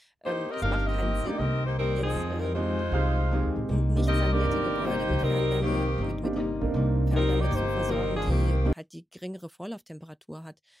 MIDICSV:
0, 0, Header, 1, 7, 480
1, 0, Start_track
1, 0, Key_signature, -3, "minor"
1, 0, Tempo, 382653
1, 790, Time_signature, 4, 2, 24, 8
1, 10948, End_track
2, 0, Start_track
2, 0, Title_t, "Trumpet section"
2, 0, Program_c, 0, 61
2, 3664, Note_on_c, 0, 72, 74
2, 3665, Note_on_c, 0, 68, 78
2, 3667, Note_on_c, 0, 63, 90
2, 3667, Note_on_c, 0, 77, 100
2, 4405, Note_off_c, 0, 68, 0
2, 4405, Note_off_c, 0, 72, 0
2, 4406, Note_off_c, 0, 63, 0
2, 4406, Note_off_c, 0, 77, 0
2, 10948, End_track
3, 0, Start_track
3, 0, Title_t, "Saxophone section"
3, 0, Program_c, 1, 65
3, 324, Note_on_c, 1, 67, 70
3, 327, Note_on_c, 1, 58, 69
3, 327, Note_on_c, 1, 72, 90
3, 328, Note_on_c, 1, 63, 77
3, 614, Note_off_c, 1, 67, 0
3, 616, Note_off_c, 1, 58, 0
3, 616, Note_off_c, 1, 63, 0
3, 616, Note_off_c, 1, 72, 0
3, 634, Note_on_c, 1, 60, 72
3, 638, Note_on_c, 1, 67, 68
3, 641, Note_on_c, 1, 70, 72
3, 644, Note_on_c, 1, 75, 81
3, 776, Note_off_c, 1, 70, 0
3, 786, Note_off_c, 1, 67, 0
3, 789, Note_on_c, 1, 77, 95
3, 791, Note_on_c, 1, 70, 80
3, 793, Note_off_c, 1, 60, 0
3, 795, Note_on_c, 1, 62, 77
3, 798, Note_off_c, 1, 75, 0
3, 801, Note_on_c, 1, 67, 78
3, 1087, Note_off_c, 1, 77, 0
3, 1088, Note_off_c, 1, 70, 0
3, 1089, Note_off_c, 1, 67, 0
3, 1090, Note_off_c, 1, 62, 0
3, 1095, Note_on_c, 1, 75, 88
3, 1101, Note_on_c, 1, 60, 80
3, 1103, Note_on_c, 1, 70, 72
3, 1104, Note_on_c, 1, 67, 80
3, 1570, Note_off_c, 1, 67, 0
3, 1583, Note_on_c, 1, 74, 82
3, 1584, Note_off_c, 1, 75, 0
3, 1585, Note_on_c, 1, 67, 69
3, 1586, Note_off_c, 1, 60, 0
3, 1587, Note_off_c, 1, 70, 0
3, 1589, Note_on_c, 1, 58, 73
3, 1591, Note_on_c, 1, 63, 73
3, 1733, Note_off_c, 1, 67, 0
3, 1745, Note_on_c, 1, 75, 94
3, 1748, Note_off_c, 1, 74, 0
3, 1748, Note_on_c, 1, 60, 81
3, 1748, Note_on_c, 1, 67, 80
3, 1751, Note_off_c, 1, 58, 0
3, 1752, Note_off_c, 1, 63, 0
3, 1754, Note_on_c, 1, 70, 80
3, 2068, Note_off_c, 1, 75, 0
3, 2070, Note_off_c, 1, 60, 0
3, 2070, Note_off_c, 1, 67, 0
3, 2073, Note_off_c, 1, 70, 0
3, 2085, Note_on_c, 1, 63, 67
3, 2088, Note_on_c, 1, 58, 71
3, 2089, Note_on_c, 1, 72, 77
3, 2094, Note_on_c, 1, 67, 65
3, 2228, Note_off_c, 1, 63, 0
3, 2230, Note_off_c, 1, 58, 0
3, 2231, Note_off_c, 1, 72, 0
3, 2233, Note_off_c, 1, 67, 0
3, 2241, Note_on_c, 1, 55, 69
3, 2242, Note_on_c, 1, 70, 82
3, 2245, Note_on_c, 1, 60, 73
3, 2249, Note_on_c, 1, 63, 72
3, 2534, Note_off_c, 1, 55, 0
3, 2535, Note_off_c, 1, 70, 0
3, 2537, Note_off_c, 1, 60, 0
3, 2538, Note_off_c, 1, 63, 0
3, 2552, Note_on_c, 1, 60, 73
3, 2557, Note_on_c, 1, 68, 84
3, 2560, Note_on_c, 1, 53, 70
3, 2565, Note_on_c, 1, 63, 76
3, 2999, Note_off_c, 1, 60, 0
3, 3002, Note_off_c, 1, 63, 0
3, 3002, Note_off_c, 1, 68, 0
3, 3003, Note_off_c, 1, 53, 0
3, 3014, Note_on_c, 1, 60, 64
3, 3017, Note_on_c, 1, 63, 65
3, 3021, Note_on_c, 1, 70, 75
3, 3026, Note_on_c, 1, 55, 62
3, 3185, Note_off_c, 1, 60, 0
3, 3186, Note_off_c, 1, 63, 0
3, 3188, Note_off_c, 1, 70, 0
3, 3191, Note_off_c, 1, 55, 0
3, 3196, Note_on_c, 1, 65, 67
3, 3197, Note_on_c, 1, 72, 85
3, 3199, Note_on_c, 1, 63, 73
3, 3202, Note_on_c, 1, 56, 70
3, 4424, Note_off_c, 1, 65, 0
3, 4425, Note_off_c, 1, 72, 0
3, 4426, Note_off_c, 1, 63, 0
3, 4427, Note_off_c, 1, 56, 0
3, 5112, Note_on_c, 1, 60, 86
3, 5121, Note_on_c, 1, 67, 88
3, 5121, Note_on_c, 1, 70, 87
3, 5124, Note_on_c, 1, 75, 98
3, 5404, Note_off_c, 1, 70, 0
3, 5406, Note_off_c, 1, 67, 0
3, 5407, Note_off_c, 1, 60, 0
3, 5416, Note_off_c, 1, 75, 0
3, 5420, Note_on_c, 1, 70, 88
3, 5421, Note_on_c, 1, 67, 90
3, 5422, Note_on_c, 1, 60, 85
3, 5431, Note_on_c, 1, 74, 106
3, 6067, Note_off_c, 1, 67, 0
3, 6067, Note_off_c, 1, 70, 0
3, 6068, Note_off_c, 1, 60, 0
3, 6073, Note_off_c, 1, 74, 0
3, 6101, Note_on_c, 1, 67, 84
3, 6103, Note_on_c, 1, 58, 79
3, 6103, Note_on_c, 1, 63, 82
3, 6103, Note_on_c, 1, 72, 93
3, 6555, Note_off_c, 1, 63, 0
3, 6567, Note_off_c, 1, 67, 0
3, 6568, Note_off_c, 1, 58, 0
3, 6568, Note_off_c, 1, 72, 0
3, 6569, Note_on_c, 1, 70, 93
3, 6570, Note_on_c, 1, 63, 79
3, 6571, Note_on_c, 1, 55, 81
3, 6572, Note_on_c, 1, 60, 77
3, 7040, Note_off_c, 1, 70, 0
3, 7041, Note_off_c, 1, 55, 0
3, 7041, Note_off_c, 1, 63, 0
3, 7042, Note_off_c, 1, 60, 0
3, 7057, Note_on_c, 1, 58, 65
3, 7059, Note_on_c, 1, 51, 66
3, 7059, Note_on_c, 1, 67, 78
3, 7062, Note_on_c, 1, 60, 67
3, 7793, Note_off_c, 1, 51, 0
3, 7793, Note_off_c, 1, 58, 0
3, 7794, Note_off_c, 1, 67, 0
3, 7795, Note_off_c, 1, 60, 0
3, 8979, Note_on_c, 1, 55, 83
3, 8984, Note_on_c, 1, 60, 82
3, 8984, Note_on_c, 1, 63, 81
3, 8985, Note_on_c, 1, 70, 98
3, 9262, Note_off_c, 1, 55, 0
3, 9265, Note_off_c, 1, 60, 0
3, 9265, Note_off_c, 1, 63, 0
3, 9265, Note_off_c, 1, 70, 0
3, 9292, Note_on_c, 1, 63, 85
3, 9295, Note_on_c, 1, 67, 84
3, 9297, Note_on_c, 1, 74, 98
3, 9298, Note_on_c, 1, 58, 82
3, 9441, Note_off_c, 1, 63, 0
3, 9442, Note_off_c, 1, 67, 0
3, 9444, Note_off_c, 1, 58, 0
3, 9444, Note_off_c, 1, 74, 0
3, 9463, Note_on_c, 1, 72, 110
3, 9468, Note_on_c, 1, 67, 92
3, 9469, Note_on_c, 1, 63, 95
3, 9472, Note_on_c, 1, 58, 93
3, 9916, Note_off_c, 1, 63, 0
3, 9924, Note_on_c, 1, 70, 93
3, 9926, Note_off_c, 1, 72, 0
3, 9927, Note_on_c, 1, 60, 82
3, 9928, Note_off_c, 1, 67, 0
3, 9929, Note_on_c, 1, 55, 79
3, 9930, Note_off_c, 1, 58, 0
3, 9931, Note_on_c, 1, 63, 82
3, 10235, Note_off_c, 1, 70, 0
3, 10237, Note_off_c, 1, 60, 0
3, 10237, Note_on_c, 1, 68, 88
3, 10238, Note_off_c, 1, 55, 0
3, 10239, Note_off_c, 1, 63, 0
3, 10241, Note_on_c, 1, 62, 73
3, 10248, Note_on_c, 1, 53, 72
3, 10252, Note_on_c, 1, 58, 71
3, 10382, Note_off_c, 1, 68, 0
3, 10384, Note_off_c, 1, 62, 0
3, 10388, Note_off_c, 1, 53, 0
3, 10390, Note_off_c, 1, 58, 0
3, 10411, Note_on_c, 1, 58, 68
3, 10415, Note_on_c, 1, 60, 71
3, 10417, Note_on_c, 1, 67, 77
3, 10418, Note_on_c, 1, 51, 65
3, 10948, Note_off_c, 1, 51, 0
3, 10948, Note_off_c, 1, 58, 0
3, 10948, Note_off_c, 1, 60, 0
3, 10948, Note_off_c, 1, 67, 0
3, 10948, End_track
4, 0, Start_track
4, 0, Title_t, "Grand piano"
4, 0, Program_c, 2, 0
4, 784, Note_on_c, 2, 58, 35
4, 789, Note_on_c, 2, 60, 34
4, 800, Note_on_c, 2, 63, 35
4, 803, Note_on_c, 2, 67, 43
4, 1524, Note_off_c, 2, 58, 0
4, 1526, Note_off_c, 2, 60, 0
4, 1532, Note_off_c, 2, 63, 0
4, 1533, Note_off_c, 2, 67, 0
4, 1585, Note_on_c, 2, 58, 48
4, 1587, Note_on_c, 2, 62, 45
4, 1600, Note_on_c, 2, 67, 53
4, 1601, Note_on_c, 2, 63, 44
4, 1733, Note_off_c, 2, 58, 0
4, 1734, Note_off_c, 2, 62, 0
4, 1741, Note_off_c, 2, 63, 0
4, 1741, Note_off_c, 2, 67, 0
4, 3186, Note_on_c, 2, 56, 56
4, 3193, Note_on_c, 2, 60, 47
4, 3201, Note_on_c, 2, 63, 53
4, 3208, Note_on_c, 2, 67, 60
4, 3477, Note_off_c, 2, 56, 0
4, 3481, Note_off_c, 2, 60, 0
4, 3485, Note_off_c, 2, 63, 0
4, 3488, Note_off_c, 2, 67, 0
4, 3663, Note_on_c, 2, 56, 43
4, 3672, Note_on_c, 2, 60, 40
4, 3676, Note_on_c, 2, 63, 43
4, 3685, Note_on_c, 2, 67, 52
4, 3956, Note_off_c, 2, 56, 0
4, 3960, Note_off_c, 2, 60, 0
4, 3962, Note_off_c, 2, 63, 0
4, 3967, Note_off_c, 2, 67, 0
4, 4160, Note_on_c, 2, 56, 51
4, 4163, Note_on_c, 2, 60, 47
4, 4171, Note_on_c, 2, 63, 44
4, 4178, Note_on_c, 2, 67, 57
4, 4637, Note_off_c, 2, 56, 0
4, 4639, Note_off_c, 2, 60, 0
4, 4642, Note_off_c, 2, 63, 0
4, 4646, Note_off_c, 2, 67, 0
4, 4963, Note_on_c, 2, 58, 59
4, 4963, Note_on_c, 2, 60, 57
4, 4972, Note_on_c, 2, 62, 55
4, 4978, Note_on_c, 2, 63, 56
4, 4978, Note_on_c, 2, 67, 65
4, 5103, Note_off_c, 2, 58, 0
4, 5103, Note_off_c, 2, 60, 0
4, 5107, Note_off_c, 2, 62, 0
4, 5110, Note_off_c, 2, 67, 0
4, 5111, Note_off_c, 2, 63, 0
4, 5427, Note_on_c, 2, 58, 53
4, 5432, Note_on_c, 2, 60, 52
4, 5432, Note_on_c, 2, 62, 55
4, 5440, Note_on_c, 2, 63, 53
4, 5445, Note_on_c, 2, 70, 65
4, 6038, Note_off_c, 2, 58, 0
4, 6041, Note_off_c, 2, 60, 0
4, 6041, Note_off_c, 2, 62, 0
4, 6045, Note_off_c, 2, 63, 0
4, 6047, Note_off_c, 2, 70, 0
4, 7815, Note_on_c, 2, 58, 57
4, 7823, Note_on_c, 2, 60, 54
4, 7823, Note_on_c, 2, 62, 54
4, 7834, Note_on_c, 2, 63, 55
4, 7843, Note_on_c, 2, 67, 64
4, 7967, Note_off_c, 2, 58, 0
4, 7971, Note_off_c, 2, 60, 0
4, 7972, Note_off_c, 2, 62, 0
4, 7977, Note_off_c, 2, 63, 0
4, 7981, Note_off_c, 2, 67, 0
4, 8292, Note_on_c, 2, 58, 61
4, 8295, Note_on_c, 2, 60, 55
4, 8298, Note_on_c, 2, 62, 55
4, 8308, Note_on_c, 2, 63, 57
4, 8316, Note_on_c, 2, 70, 67
4, 8909, Note_off_c, 2, 58, 0
4, 8911, Note_off_c, 2, 60, 0
4, 8912, Note_off_c, 2, 62, 0
4, 8917, Note_off_c, 2, 63, 0
4, 8921, Note_off_c, 2, 70, 0
4, 10841, Note_on_c, 2, 58, 55
4, 10853, Note_on_c, 2, 60, 48
4, 10855, Note_on_c, 2, 62, 51
4, 10863, Note_on_c, 2, 63, 52
4, 10868, Note_on_c, 2, 67, 58
4, 10948, Note_off_c, 2, 58, 0
4, 10948, Note_off_c, 2, 60, 0
4, 10948, Note_off_c, 2, 62, 0
4, 10948, Note_off_c, 2, 63, 0
4, 10948, Note_off_c, 2, 67, 0
4, 10948, End_track
5, 0, Start_track
5, 0, Title_t, "Hollow-body jazz guitar"
5, 0, Program_c, 3, 26
5, 807, Note_on_c, 3, 43, 45
5, 830, Note_on_c, 3, 51, 44
5, 837, Note_on_c, 3, 58, 44
5, 840, Note_on_c, 3, 60, 43
5, 1135, Note_off_c, 3, 43, 0
5, 1146, Note_off_c, 3, 51, 0
5, 1150, Note_off_c, 3, 58, 0
5, 1151, Note_off_c, 3, 60, 0
5, 1271, Note_on_c, 3, 43, 57
5, 1281, Note_on_c, 3, 51, 55
5, 1286, Note_on_c, 3, 60, 58
5, 1289, Note_on_c, 3, 58, 58
5, 1607, Note_off_c, 3, 43, 0
5, 1612, Note_off_c, 3, 51, 0
5, 1615, Note_off_c, 3, 60, 0
5, 1616, Note_off_c, 3, 58, 0
5, 1743, Note_on_c, 3, 43, 39
5, 1753, Note_on_c, 3, 51, 40
5, 1768, Note_on_c, 3, 58, 47
5, 1781, Note_on_c, 3, 60, 46
5, 2083, Note_off_c, 3, 43, 0
5, 2088, Note_off_c, 3, 51, 0
5, 2096, Note_off_c, 3, 58, 0
5, 2102, Note_off_c, 3, 60, 0
5, 2246, Note_on_c, 3, 43, 59
5, 2247, Note_on_c, 3, 51, 55
5, 2258, Note_on_c, 3, 58, 63
5, 2268, Note_on_c, 3, 60, 67
5, 2575, Note_off_c, 3, 43, 0
5, 2576, Note_off_c, 3, 51, 0
5, 2581, Note_off_c, 3, 58, 0
5, 2586, Note_off_c, 3, 60, 0
5, 2704, Note_on_c, 3, 41, 42
5, 2717, Note_on_c, 3, 51, 44
5, 2720, Note_on_c, 3, 56, 49
5, 2728, Note_on_c, 3, 60, 51
5, 3044, Note_off_c, 3, 41, 0
5, 3051, Note_off_c, 3, 51, 0
5, 3052, Note_off_c, 3, 56, 0
5, 3056, Note_off_c, 3, 60, 0
5, 3200, Note_on_c, 3, 51, 61
5, 3204, Note_on_c, 3, 41, 59
5, 3210, Note_on_c, 3, 56, 67
5, 3219, Note_on_c, 3, 60, 69
5, 3532, Note_off_c, 3, 51, 0
5, 3534, Note_off_c, 3, 41, 0
5, 3537, Note_off_c, 3, 56, 0
5, 3542, Note_off_c, 3, 60, 0
5, 3679, Note_on_c, 3, 41, 41
5, 3683, Note_on_c, 3, 51, 42
5, 3695, Note_on_c, 3, 56, 45
5, 3705, Note_on_c, 3, 60, 46
5, 4012, Note_off_c, 3, 41, 0
5, 4014, Note_off_c, 3, 51, 0
5, 4020, Note_off_c, 3, 56, 0
5, 4025, Note_off_c, 3, 60, 0
5, 4154, Note_on_c, 3, 41, 62
5, 4172, Note_on_c, 3, 51, 68
5, 4172, Note_on_c, 3, 56, 74
5, 4181, Note_on_c, 3, 60, 65
5, 4489, Note_off_c, 3, 41, 0
5, 4498, Note_off_c, 3, 51, 0
5, 4498, Note_off_c, 3, 56, 0
5, 4503, Note_off_c, 3, 60, 0
5, 4639, Note_on_c, 3, 48, 52
5, 4654, Note_on_c, 3, 55, 50
5, 4666, Note_on_c, 3, 58, 50
5, 4675, Note_on_c, 3, 63, 58
5, 4972, Note_off_c, 3, 48, 0
5, 4979, Note_off_c, 3, 55, 0
5, 4985, Note_off_c, 3, 58, 0
5, 4990, Note_off_c, 3, 63, 0
5, 5133, Note_on_c, 3, 48, 57
5, 5140, Note_on_c, 3, 55, 60
5, 5148, Note_on_c, 3, 58, 64
5, 5152, Note_on_c, 3, 63, 65
5, 5459, Note_off_c, 3, 48, 0
5, 5462, Note_off_c, 3, 55, 0
5, 5466, Note_off_c, 3, 58, 0
5, 5468, Note_off_c, 3, 63, 0
5, 5609, Note_on_c, 3, 48, 45
5, 5629, Note_on_c, 3, 55, 46
5, 5634, Note_on_c, 3, 63, 52
5, 5636, Note_on_c, 3, 58, 50
5, 5936, Note_off_c, 3, 48, 0
5, 5947, Note_off_c, 3, 55, 0
5, 5949, Note_off_c, 3, 63, 0
5, 5950, Note_off_c, 3, 58, 0
5, 6067, Note_on_c, 3, 55, 62
5, 6068, Note_on_c, 3, 48, 60
5, 6076, Note_on_c, 3, 58, 62
5, 6085, Note_on_c, 3, 63, 65
5, 6405, Note_off_c, 3, 55, 0
5, 6406, Note_off_c, 3, 48, 0
5, 6409, Note_off_c, 3, 58, 0
5, 6414, Note_off_c, 3, 63, 0
5, 6544, Note_on_c, 3, 48, 46
5, 6558, Note_on_c, 3, 55, 51
5, 6564, Note_on_c, 3, 58, 51
5, 6579, Note_on_c, 3, 63, 52
5, 6883, Note_off_c, 3, 48, 0
5, 6890, Note_off_c, 3, 55, 0
5, 6893, Note_off_c, 3, 58, 0
5, 6901, Note_off_c, 3, 63, 0
5, 7031, Note_on_c, 3, 48, 62
5, 7039, Note_on_c, 3, 55, 62
5, 7047, Note_on_c, 3, 58, 70
5, 7056, Note_on_c, 3, 63, 66
5, 7367, Note_off_c, 3, 48, 0
5, 7370, Note_off_c, 3, 55, 0
5, 7374, Note_off_c, 3, 58, 0
5, 7379, Note_off_c, 3, 63, 0
5, 7522, Note_on_c, 3, 48, 43
5, 7523, Note_on_c, 3, 55, 46
5, 7537, Note_on_c, 3, 58, 46
5, 7548, Note_on_c, 3, 63, 50
5, 7852, Note_off_c, 3, 48, 0
5, 7852, Note_off_c, 3, 55, 0
5, 7859, Note_off_c, 3, 58, 0
5, 7865, Note_off_c, 3, 63, 0
5, 7974, Note_on_c, 3, 48, 66
5, 7977, Note_on_c, 3, 55, 68
5, 7983, Note_on_c, 3, 58, 72
5, 7989, Note_on_c, 3, 63, 76
5, 8318, Note_off_c, 3, 48, 0
5, 8319, Note_off_c, 3, 55, 0
5, 8322, Note_off_c, 3, 58, 0
5, 8325, Note_off_c, 3, 63, 0
5, 8453, Note_on_c, 3, 48, 55
5, 8467, Note_on_c, 3, 55, 57
5, 8477, Note_on_c, 3, 58, 54
5, 8485, Note_on_c, 3, 63, 59
5, 8797, Note_off_c, 3, 48, 0
5, 8804, Note_off_c, 3, 55, 0
5, 8809, Note_off_c, 3, 58, 0
5, 8813, Note_off_c, 3, 63, 0
5, 8920, Note_on_c, 3, 48, 61
5, 8928, Note_on_c, 3, 55, 62
5, 8936, Note_on_c, 3, 58, 65
5, 8942, Note_on_c, 3, 63, 66
5, 9270, Note_off_c, 3, 48, 0
5, 9274, Note_off_c, 3, 55, 0
5, 9278, Note_off_c, 3, 58, 0
5, 9281, Note_off_c, 3, 63, 0
5, 9405, Note_on_c, 3, 48, 42
5, 9420, Note_on_c, 3, 55, 44
5, 9426, Note_on_c, 3, 58, 46
5, 9433, Note_on_c, 3, 63, 50
5, 9752, Note_off_c, 3, 48, 0
5, 9760, Note_off_c, 3, 55, 0
5, 9763, Note_off_c, 3, 58, 0
5, 9766, Note_off_c, 3, 63, 0
5, 9877, Note_on_c, 3, 48, 57
5, 9890, Note_on_c, 3, 55, 62
5, 9896, Note_on_c, 3, 63, 66
5, 9897, Note_on_c, 3, 58, 68
5, 10228, Note_off_c, 3, 48, 0
5, 10235, Note_off_c, 3, 55, 0
5, 10238, Note_off_c, 3, 58, 0
5, 10238, Note_off_c, 3, 63, 0
5, 10371, Note_on_c, 3, 48, 45
5, 10385, Note_on_c, 3, 55, 48
5, 10402, Note_on_c, 3, 58, 53
5, 10407, Note_on_c, 3, 63, 50
5, 10714, Note_off_c, 3, 48, 0
5, 10722, Note_off_c, 3, 55, 0
5, 10730, Note_off_c, 3, 58, 0
5, 10733, Note_off_c, 3, 63, 0
5, 10847, Note_on_c, 3, 48, 57
5, 10851, Note_on_c, 3, 55, 67
5, 10863, Note_on_c, 3, 58, 69
5, 10864, Note_on_c, 3, 63, 74
5, 10948, Note_off_c, 3, 48, 0
5, 10948, Note_off_c, 3, 55, 0
5, 10948, Note_off_c, 3, 58, 0
5, 10948, Note_off_c, 3, 63, 0
5, 10948, End_track
6, 0, Start_track
6, 0, Title_t, "Upright bass"
6, 0, Program_c, 4, 32
6, 774, Note_on_c, 4, 31, 73
6, 1533, Note_off_c, 4, 31, 0
6, 1741, Note_on_c, 4, 36, 72
6, 2660, Note_off_c, 4, 36, 0
6, 2695, Note_on_c, 4, 41, 78
6, 3617, Note_off_c, 4, 41, 0
6, 3656, Note_on_c, 4, 36, 73
6, 4260, Note_off_c, 4, 36, 0
6, 4304, Note_on_c, 4, 39, 61
6, 4458, Note_off_c, 4, 39, 0
6, 4466, Note_on_c, 4, 34, 63
6, 4618, Note_off_c, 4, 34, 0
6, 4629, Note_on_c, 4, 36, 84
6, 5543, Note_off_c, 4, 36, 0
6, 5583, Note_on_c, 4, 31, 80
6, 6336, Note_off_c, 4, 31, 0
6, 6388, Note_on_c, 4, 37, 65
6, 6525, Note_off_c, 4, 37, 0
6, 6533, Note_on_c, 4, 36, 81
6, 7453, Note_off_c, 4, 36, 0
6, 7502, Note_on_c, 4, 31, 79
6, 8255, Note_off_c, 4, 31, 0
6, 8295, Note_on_c, 4, 34, 66
6, 8447, Note_off_c, 4, 34, 0
6, 8455, Note_on_c, 4, 36, 83
6, 9373, Note_off_c, 4, 36, 0
6, 9419, Note_on_c, 4, 31, 85
6, 10335, Note_off_c, 4, 31, 0
6, 10374, Note_on_c, 4, 36, 82
6, 10948, Note_off_c, 4, 36, 0
6, 10948, End_track
7, 0, Start_track
7, 0, Title_t, "Muted upright bass strokes"
7, 1576, Note_on_c, 9, 29, 36
7, 1701, Note_off_c, 9, 29, 0
7, 10948, End_track
0, 0, End_of_file